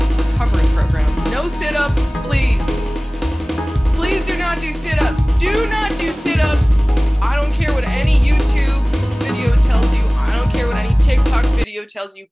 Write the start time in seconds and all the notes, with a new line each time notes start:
Already playing: G#1 F#3 G#3 B3 D#4
0.01 snare, closed hi-hat
0.10 snare
0.19 snare, closed hi-hat
0.28 snare
0.36 kick, closed hi-hat
0.46 snare
0.54 G#1, snare, closed hi-hat
0.59 snare, closed hi-hat
0.64 snare, closed hi-hat
0.72 snare, closed hi-hat
0.81 B1, kick
0.90 E1 E3, kick, closed hi-hat
0.99 snare
1.08 snare, closed hi-hat
1.17 E3 D#4 G#4, snare
1.26 snare, closed hi-hat
1.35 snare
1.43 closed hi-hat
1.53 snare
1.61 closed hi-hat
1.71 snare
1.79 snare, closed hi-hat
1.89 kick
1.97 snare, closed hi-hat
2.15 E3 D#4 G#4, closed hi-hat
2.25 B4
2.33 E1, kick, closed hi-hat
2.42 snare
2.50 E1, snare, closed hi-hat
2.60 E3 D#4 G#4, snare
2.68 G#4, snare, closed hi-hat
2.78 G#4, snare
2.86 snare, closed hi-hat
2.96 snare
3.04 closed hi-hat
3.14 snare
3.22 E2, snare, closed hi-hat
3.32 snare
3.40 snare, closed hi-hat
3.49 snare, closed hi-hat
3.58 E3 D#4 G#4, snare
3.67 snare, closed hi-hat
3.76 E1, kick, closed hi-hat
3.85 snare
3.94 snare, closed hi-hat
4.03 E3 D#4 G#4, snare
4.11 snare, closed hi-hat
4.21 snare
4.29 snare, closed hi-hat
4.39 snare
4.47 closed hi-hat
4.57 snare
4.65 closed hi-hat
4.75 snare
4.83 snare, closed hi-hat
4.92 kick
5.01 E3 D#4 G#4, snare, closed hi-hat
5.18 E1, kick, closed hi-hat
5.28 snare
5.36 E1, closed hi-hat
5.46 E3 D#4 G#4, snare
5.54 snare, closed hi-hat
5.64 snare
5.72 snare, closed hi-hat
5.82 snare
5.90 snare, closed hi-hat
6.00 snare, closed hi-hat
6.08 snare, closed hi-hat
6.17 snare
6.26 snare, closed hi-hat
6.35 B1, snare
6.43 B1 F#3 B3 G#4, snare, closed hi-hat
6.53 snare, closed hi-hat
6.61 G#1 F#3 G#3 B3 D#4, kick, closed hi-hat
6.71 snare
6.79 snare, closed hi-hat
6.89 F#3 B3 G#4, snare
6.97 snare, closed hi-hat
7.06 snare
7.15 closed hi-hat
7.24 snare
7.32 closed hi-hat
7.42 snare
7.50 snare, closed hi-hat
7.60 kick
7.68 snare, closed hi-hat
7.86 F#3 B3 G#4, closed hi-hat
7.96 B4
8.04 G#1, kick, closed hi-hat
8.14 snare
8.22 G#1, snare, closed hi-hat
8.31 F#3 B3 G#4, snare
8.40 G#4, snare, closed hi-hat
8.49 G#4, snare
8.58 snare, closed hi-hat
8.67 snare
8.76 closed hi-hat
8.85 snare
8.93 G#2, snare, closed hi-hat
9.03 B4, snare
9.11 B4, snare, closed hi-hat
9.21 snare, closed hi-hat
9.29 F#3 B3 G#4, snare
9.39 snare, closed hi-hat
9.47 G#1, kick, closed hi-hat
9.57 snare
9.65 snare, closed hi-hat
9.74 F#3 B3 G#4, snare
9.83 snare, closed hi-hat
9.92 snare
10.01 closed hi-hat
10.10 snare
10.18 closed hi-hat
10.28 snare
10.36 snare, closed hi-hat
10.46 kick
10.54 snare, closed hi-hat
10.72 F#3 B3 G#4, closed hi-hat
10.90 G#1, kick, closed hi-hat
11.00 snare
11.08 G#1, closed hi-hat
11.17 F#3 B3 G#4, snare
11.26 snare, closed hi-hat
11.35 snare
11.44 snare, closed hi-hat
11.53 snare